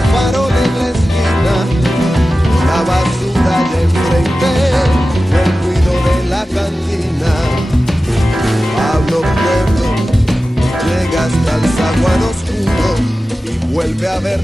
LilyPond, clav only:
\new Staff \with { instrumentName = "Clav" } { \time 4/4 \key a \dorian \tempo 4 = 100 << { r2. <g' c''>8 <e' a'>16 <d' g'>16~ | <d' g'>16 r2. r8. | r1 | r1 |
r2 r8 <g' c''>16 <fis' b'>16 <e' a'>16 <d' g'>16 <c' fis'>16 <b e'>16~ | <b e'>16 r2. r8. | } \\ { <g b c' e'>8 r16 <g b c' e'>8. r8 <g b c' e'>8. r4 r16 | r16 <fis b c' dis' e'>8. r8 <fis b c' e'>8. r16 <fis b c' fis'>8. r8 <fis b c' d'>16~ | <fis b c' d'>8 r16 <fis b c' e'>8. r2 r8 | r4. r16 <g b c' e'>8 r16 <g b c' e'>8 r16 <g b c' e'>16 <g b c' e'>8~ |
<g b c' e'>8. r4 <g b c' e'>8 r4. r16 | <g b c' e'>16 r8. <g b c' e'>8 r2 r8 | } >> }